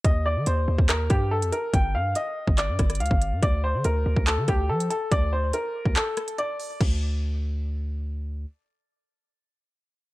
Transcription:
<<
  \new Staff \with { instrumentName = "Upright piano" } { \time 4/4 \key d \phrygian \tempo 4 = 142 ees''8 d''8 c''4 bes'8 g'8 a'8 bes'8 | g''8 f''8 ees''4 d''4 f''4 | d''8 c''8 bes'4 a'8 g'8 a'8 a'8 | d''8 c''8 bes'4 a'4 d''4 |
r1 | r1 | }
  \new Staff \with { instrumentName = "808-style bass" } { \clef bass \time 4/4 \key d \phrygian ees,8. ees16 ees,8 ees,16 ees,8. g,8. f,16 r8 | g,,8 g,8 r8. g,,8 g,16 g,,8 d,16 g,,8 g,16 | d,8. d16 d,8 d,16 d,8 d16 d,8 f8 r8 | d,4 r8. d,16 r2 |
d,1 | r1 | }
  \new DrumStaff \with { instrumentName = "Drums" } \drummode { \time 4/4 <hh bd>4 hh8. bd16 <hc hh>8 <hh bd ss>8 r16 hh16 hh8 | <hh bd>4 hh8. bd16 <hc hh>8 <hh bd ss>16 <hh ss>32 hh32 hh32 hh32 bd16 hh8 | <hh bd>4 hh8. bd16 <hc hh>8 <hh bd ss>8 r16 hh16 hh8 | <hh bd>4 hh8. bd16 <hc hh>8 <hh ss>16 hh16 hh8 hho8 |
<cymc bd>4 r4 r4 r4 | r4 r4 r4 r4 | }
>>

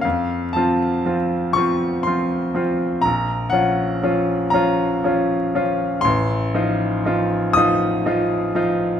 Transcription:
\new Staff \with { instrumentName = "Grand piano" } { \time 6/8 \key f \phrygian \tempo 4. = 40 << { f''8 a''4 des'''8 c'''4 | bes''8 ges''4 bes''4. | c'''4. ees'''4. | } \\ { f,8 <f c' f'>8 <f c' f'>8 <f c' f'>8 <f c' f'>8 <f c' f'>8 | bes,,8 <f des' f'>8 <f des' f'>8 <f des' f'>8 <f des' f'>8 <f des' f'>8 | a,,8 <f ees' f'>8 <f ees' f'>8 <f ees' f'>8 <f ees' f'>8 <f ees' f'>8 | } >> }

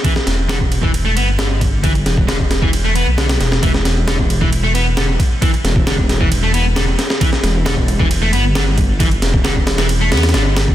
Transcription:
<<
  \new Staff \with { instrumentName = "Distorted electric guitar" } { \clef bass \time 4/4 \key e \minor \tempo 4 = 134 e16 r8. d16 r8 e16 r16 a16 b16 r16 d16 r8. | e16 r8. d16 r8 e16 r16 a16 b16 r16 d16 r8. | e16 r8. d16 r8 e16 r16 a16 b16 r16 d16 r8. | e16 r8. d16 r8 e16 r16 a16 b16 r16 d16 r8. |
e16 r8. d16 r8 e16 r16 a16 b16 r16 d16 r8. | e16 r8. d16 r8 e16 r16 a16 b16 r16 d16 r8. | }
  \new Staff \with { instrumentName = "Detuned saw bass" } { \clef bass \time 4/4 \key e \minor r8 e,,2 g,,4.~ | g,,8 e,,2~ e,,16 b,,8. e,,8 | e,,2.~ e,,8 r8 | r8 e,,2. r8 |
r8 e,,2 g,,4.~ | g,,8 e,,2 e,8 g,,4 | }
  \new DrumStaff \with { instrumentName = "Drums" } \drummode { \time 4/4 <bd cymr>16 sn16 <cymr sn>8 <cymr sn>16 bd16 cymr16 bd16 cymr8 cymr8 <cymr sn>8 <bd cymr>8 | <bd cymr>16 cymr16 <cymr sn>16 bd16 <cymr sn>16 bd16 <cymr sn>16 bd16 cymr8 cymr8 <cymr sn>16 <cymr sn>16 <cymr sn>16 sn16 | <bd cymr>16 sn16 <cymr sn>8 <cymr sn>16 bd16 cymr16 bd16 cymr8 cymr8 <cymr sn>8 <bd cymr>8 | <bd cymr>16 cymr16 <cymr sn>16 bd16 <cymr sn>16 bd16 <cymr sn>16 bd16 cymr8 cymr8 <cymr sn>8 <cymr sn>16 sn16 |
<bd cymr>16 sn16 <cymr sn>8 <cymr sn>16 bd16 cymr16 bd16 cymr8 cymr8 <cymr sn>8 <bd cymr>8 | <bd cymr>16 cymr16 <cymr sn>16 bd16 <cymr sn>16 bd16 <cymr sn>16 <cymr sn>16 cymr8 <cymr sn>32 <cymr sn>32 <cymr sn>32 <cymr sn>32 <cymr sn>8 <cymr sn>16 bd16 | }
>>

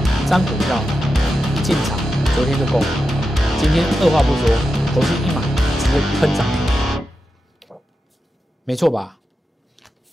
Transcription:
<<
  \new Staff \with { instrumentName = "Distorted electric guitar" } { \clef bass \time 4/4 \key cis \phrygian \tempo 4 = 108 cis,16 cis,16 cis,16 cis,16 e,16 cis,16 cis,16 cis,16 cis,16 cis,16 cis,16 cis,16 a,16 cis,16 cis,16 cis,16 | cis,16 cis,16 cis,16 cis,16 e,16 cis,16 cis,16 cis,16 d,8 cis,16 g,8. b,8 | cis,16 cis,16 cis,16 cis,16 e,16 cis,16 cis,16 cis,16 d,8 cis,16 g,8. b,8 | <cis, gis, cis>8 r2. r8 | }
  \new Staff \with { instrumentName = "Picked electric bass" } { \clef bass \time 4/4 \key cis \phrygian cis,,16 cis,,16 cis,,16 cis,,16 e,,16 cis,,16 cis,,16 cis,,16 cis,,16 cis,,16 cis,,16 cis,,16 a,,16 cis,,16 cis,,16 cis,,16 | cis,,16 cis,,16 cis,,16 cis,,16 e,,16 cis,,16 cis,,16 cis,,16 d,,8 cis,,16 g,,8. b,,8 | cis,,16 cis,,16 cis,,16 cis,,16 e,,16 cis,,16 cis,,16 cis,,16 d,,8 cis,,16 g,,8. b,,8 | cis,,8 r2. r8 | }
  \new DrumStaff \with { instrumentName = "Drums" } \drummode { \time 4/4 <cymc bd>8 cymc8 <cymc sn>8 cymc8 <cymc bd>8 cymc8 <cymc sn>8 cymc8 | <cymc bd>8 cymc8 <cymc sn>8 cymc8 <cymc bd>8 <cymc bd>8 <cymc sn>8 <cymc bd>8 | <cymc bd>8 cymc8 <cymc sn>8 cymc8 <cymc bd>8 <cymc bd>8 sn8 toml16 tomfh16 | <cymc bd>4 r4 r4 r4 | }
>>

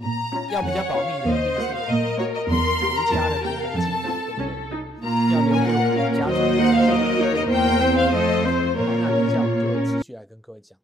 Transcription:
<<
  \new Staff \with { instrumentName = "Violin section" } { \time 2/4 \key bes \minor \tempo 4 = 96 bes''8. aes''16 ges''8 f''8 | ees''8 ges''16 f''16 ees''8 des''16 ees''16 | c'''8. bes''16 a''8 g''16 f''16 | a''4 r4 |
bes''8. aes''16 ges''8 f''8 | ees''8 ges''16 f''16 ees''8 des''16 ees''16 | g''8. f''16 ees''8 c''8 | bes'4 r4 | }
  \new Staff \with { instrumentName = "Violin section" } { \time 2/4 \key bes \minor r4 des''4 | c''4 bes'4~ | bes'2 | a'4. r8 |
r4 bes'4 | c''4 bes'4 | c''2 | des''4. r8 | }
  \new Staff \with { instrumentName = "Viola section" } { \time 2/4 \key bes \minor r8 <des' f'>8 r8 <des' f'>8 | r8 <bes ges'>8 r8 <bes ges'>8 | r8 <bes g'>8 r8 <bes g'>8 | r8 <c' f'>8 des'8 ees'8 |
<bes f'>8 <des' bes'>8 <bes f'>8 <des' bes'>8 | <ges ges'>8 <bes ees'>8 <ges ges'>8 <bes ees'>8 | <bes bes'>8 <c' c''>8 <a a'>8 <c' c''>8 | <bes f'>8 <des' bes'>8 <bes f'>8 <des' bes'>8 | }
  \new Staff \with { instrumentName = "Cello section" } { \clef bass \time 2/4 \key bes \minor bes,4 f,4 | ees,4 bes,4 | e,4 e,4 | f,4 c,4 |
bes,2 | ees,2 | e,4 f,4 | bes,4. r8 | }
>>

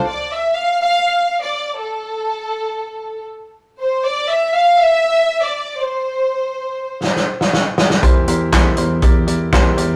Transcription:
<<
  \new Staff \with { instrumentName = "Violin section" } { \time 4/4 \key c \mixolydian \tempo 4 = 120 d''8 e''8 f''8 f''4~ f''16 d''8. a'8~ | a'2~ a'8 r4 c''8 | d''8 e''8 f''8 e''4~ e''16 d''8. c''8~ | c''2~ c''8 r4. |
r1 | }
  \new Staff \with { instrumentName = "Upright piano" } { \time 4/4 \key c \mixolydian r1 | r1 | r1 | r1 |
<e' g' bes' c''>8 <e' g' bes' c''>8 <e' g' bes' c''>8 <e' g' bes' c''>8 <e' g' bes' d''>8 <e' g' bes' d''>8 <e' g' bes' c''>8 <e' g' bes' d''>8 | }
  \new Staff \with { instrumentName = "Upright piano" } { \clef bass \time 4/4 \key c \mixolydian r1 | r1 | r1 | r1 |
e4. r2 r8 | }
  \new Staff \with { instrumentName = "Tine electric piano" } { \clef bass \time 4/4 \key c \mixolydian r1 | r1 | r1 | r1 |
e,8 e,8 e,8 e,8 e,8 e,8 e,8 e,8 | }
  \new DrumStaff \with { instrumentName = "Drums" } \drummode { \time 4/4 r4 r4 r4 r4 | r4 r4 r4 r4 | r4 r4 r4 r4 | r4 r4 sn16 sn8 sn16 sn8 sn16 sn16 |
<hh bd>8 hh8 <hc hh bd sn>8 hh8 <hh bd>8 hh8 <hc hh bd sn>8 hh8 | }
>>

